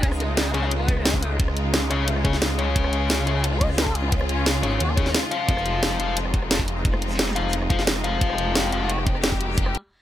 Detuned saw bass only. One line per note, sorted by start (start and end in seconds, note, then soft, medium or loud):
0.03 0.53 C#2 loud
0.54 1.89 C#2 loud
1.91 2.75 C#2 loud
2.76 3.26 C#2 loud
3.27 4.62 C#2 loud
4.63 4.79 G#1 loud
4.80 5.14 D#2 loud
5.49 5.98 F1 loud
6.00 7.35 F1 loud
7.36 8.20 F1 loud
8.21 8.71 F1 loud
8.72 9.78 F1 loud